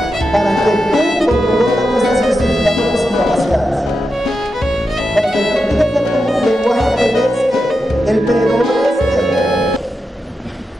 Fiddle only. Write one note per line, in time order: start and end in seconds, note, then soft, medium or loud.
0.00 0.12 F#5 loud
0.13 0.23 E5 medium
0.21 0.95 A4 loud
0.94 1.20 E5 loud
1.21 1.25 D#5 medium
1.30 2.06 B4 loud
2.04 2.22 F#5 loud
2.23 2.30 D#5 medium
2.40 3.30 E5 loud
4.11 4.28 C#5 medium
4.27 4.53 G#4 medium
4.54 4.63 B4 medium
4.61 4.88 C#5 loud
4.88 4.99 D#5 loud
4.97 5.24 E5 loud
5.25 5.34 F#5 medium
5.32 5.57 E5 loud
5.56 6.29 C#5 medium
6.28 6.45 D#5 medium
6.43 6.80 C#5 loud
6.79 6.96 F#5 loud
6.97 7.14 E5 medium
7.15 7.24 D#5 medium
7.33 7.50 C#5 medium
7.50 7.72 B4 medium
7.70 7.88 D#5 medium
8.46 8.60 C#5 medium
8.61 8.89 G#4 medium
8.88 8.96 B4 medium
8.96 9.16 C#5 loud
9.17 9.34 C#5 medium
9.32 9.76 G#5 medium